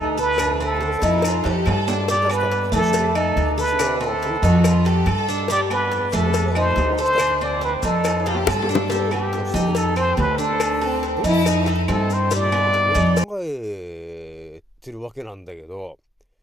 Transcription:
Already playing: D2 D#4 A4
0.18 A4 B4, maracas
0.38 D4, cowbell, low agogo, claves, maracas
0.60 C4 A4, low agogo, maracas
0.81 cowbell, maracas
1.02 F2 D#4 E4, cowbell, low agogo, maracas
1.22 F4, cowbell, high timbale, low agogo, claves, maracas
1.44 F2 G4 A4, cowbell, high timbale, low agogo, maracas
1.66 G2 A4, cowbell, low timbale, low agogo, claves, maracas
1.88 D4, low timbale, maracas
2.08 G3 D5, cowbell, maracas
2.30 B3 B4, low agogo, claves, maracas
2.52 cowbell, maracas
2.72 F2 A3 A4, cowbell, low agogo, maracas
2.93 cowbell, low agogo, maracas
3.15 D#4 A4, low agogo, claves, maracas
3.36 D2, cowbell, low agogo, maracas
3.58 A4 B4, maracas
3.79 D4, cowbell, low agogo, claves, maracas
4.01 C4 A4, low agogo, maracas
4.22 cowbell, maracas
4.42 F2 D#4 F#4, cowbell, low agogo, maracas
4.64 F4, cowbell, low agogo, claves, maracas
4.85 G4 A4, cowbell, low agogo, maracas
5.06 G2 A4, cowbell, low agogo, claves, maracas
5.29 D4, maracas
5.48 G3 D5, cowbell, maracas
5.70 B3 B4, low agogo, claves, maracas
5.92 cowbell, maracas
6.12 F2 A3 A4, cowbell, low agogo, maracas
6.34 cowbell, low agogo, maracas
6.55 D#4 C5, low agogo, claves, maracas
6.76 D2, cowbell, low timbale, low agogo, maracas
6.98 A4 C5, maracas
7.18 D4, cowbell, low agogo, claves, maracas
7.41 C4 D5, low agogo, maracas
7.61 B4, cowbell, maracas
7.83 F2 D#4 A4, cowbell, low agogo, maracas
8.04 cowbell, high timbale, low agogo, claves, maracas
8.20 high timbale
8.26 F4 A4, cowbell, low agogo, maracas
8.35 G4, low timbale
8.47 G2 A4, cowbell, high bongo, low timbale, low agogo, claves, maracas
8.62 low timbale
8.69 D4, maracas
8.75 low bongo, low timbale
8.90 G3 A4, cowbell, maracas
9.11 B3 G4, low agogo, claves, maracas
9.33 cowbell, maracas
9.54 F2 D#4, cowbell, low agogo, maracas
9.75 A4, cowbell, low agogo, maracas
9.96 C4 C5, low agogo, claves, maracas
10.17 D2 A4 B4, cowbell, low timbale, low agogo, maracas
10.38 D4 A4, maracas
10.60 cowbell, low agogo, claves, maracas
10.81 C4 A4, low agogo, maracas
11.03 cowbell, maracas
11.24 F2 D#4 E4, cowbell, low agogo, maracas
11.45 D#4, cowbell, low agogo, claves, maracas
11.66 A4, cowbell, low agogo, maracas
11.88 G2 C4 A4, cowbell, low timbale, low agogo, claves, maracas
12.10 C5, maracas
12.31 G3, cowbell, maracas
12.35 D5
12.52 B3, low agogo, claves, maracas
12.73 cowbell, maracas
12.95 F2 D#4, cowbell, low agogo, maracas
13.17 C5, cowbell, low agogo, maracas

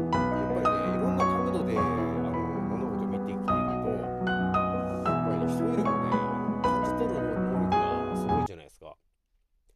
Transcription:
Already playing: E1 E2 B2 B3 E4 G#4 B4 G#5 B5
0.00 E3
0.13 B1 B4 B5
0.31 D#4
0.50 B3
0.65 D#4 D#5 D#6
0.85 F#3
1.03 F#2
1.20 F#3 C#5 C#6
1.39 B3
1.60 F#3
1.76 E1 E2 C#5 C#6
1.97 E4
2.17 B3
2.34 E4 B4 B5
2.55 G3
2.73 B2
2.93 G3
3.13 B3
3.32 G3
3.48 B1 D#5 D#6
3.68 F#4
3.87 B3
4.03 F#4
4.21 F#3
4.27 F#5 F#6
4.39 F#2
4.54 F#3 D#5 D#6
4.74 B3
4.90 F#3
5.06 E1 E2 E5 E6
5.24 E4
5.41 B3
5.60 E4
5.77 G#3
5.85 C#5 C#6
5.96 B2
6.12 G#3 B4 B5
6.31 B3
6.48 G#3
6.64 B1 B4 B5
6.83 D#4
7.00 B3
7.17 D#4
7.36 F#3
7.54 F#2
7.72 F#3 G#4 G#5
7.91 B3
8.12 F#3
8.29 E1 E2 G#4 G#5

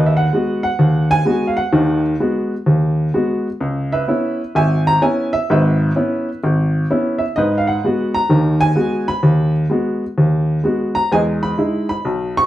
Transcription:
Already playing: D#2 B4
0.06 E5
0.17 F#5
0.33 G#3 B3 F#4
0.63 F#5
0.79 D#2
1.11 G#5
1.25 G#3 B3 F#4
1.47 F5
1.57 F#5
1.73 D#2 D#3
2.20 G#3 B3 F#4
2.66 D#2
3.14 G#3 B3 F#4
3.61 C#2
3.92 B4 E5
4.08 B3 C#4 E4
4.55 G#1 E5 G#5
4.87 A#5
5.02 B3 C#4 E4 G#5
5.33 E5
5.50 G#1 G#2 B4 E5
5.96 B3 C#4 E4
6.44 G#1
6.90 B3 C#4 E4
7.18 E5
7.36 G#2 B4 D#5
7.58 F5
7.67 F#5
7.84 G#3 B3 F#4
8.14 A#5
8.29 D#2 D#3
8.61 G#5
8.76 G#3 B3 F#4
9.08 B5
9.23 D#2
9.70 G#3 B3 F#4
10.18 D#2
10.64 G#3 B3 F#4
10.95 A#5
11.12 E2 G#3 D#5 G#5
11.43 B5
11.58 G#3 D#4 E4
11.89 B5
12.05 B1
12.37 C#6

